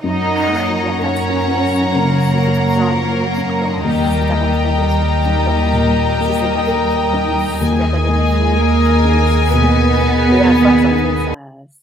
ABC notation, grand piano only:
X:1
M:4/4
L:1/8
Q:1/4=63
K:F#mix
V:1 name="Grand piano"
F,, A, A C C, A, A C | D,, A, A D A,, A, A D | D,, A, G D B,, B, G D |]